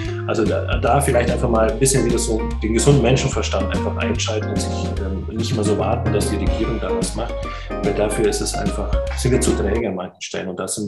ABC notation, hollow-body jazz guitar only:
X:1
M:4/4
L:1/8
Q:"Swing" 1/4=146
K:Ebmix
V:1 name="Hollow-body jazz guitar"
F4 z4 | z [Cc] [B,B] [B,B] z4 | z [Dd] [B,B] [B,B] z4 | z3 [Ee] [Dd] [Ee] [Cc] [Dd] |
[=D=d] [B,B] z _d =d e f g | _g f e d c E _G B |]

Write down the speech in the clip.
Also da, da, vielleicht einfach mal ein bisschen wieder so den gesunden Menschenverstand einfach einschalten und sich ähm, nicht immer so warten, dass die Regierung da was macht. Weil dafür ist es einfach, sind wir zu träge an manchen Stellen und da sind